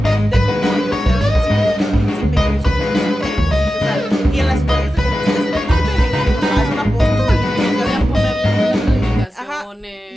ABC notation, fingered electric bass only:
X:1
M:4/4
L:1/16
Q:1/4=104
K:G#dor
V:1 name="Fingered electric bass" clef=bass
G,,,2 G,,, z4 B,,, G,,, z G,, z2 G,, z =D,, | C,,2 C,, z4 D,, C,, z C, z2 C,, D,, =D,, | C,,2 C,, z4 D,, C,, z C, z2 C, z =A,,, | G,,,2 G,,, z4 B,,, G,,, z G,, z2 G,,, A,,, =A,,, |]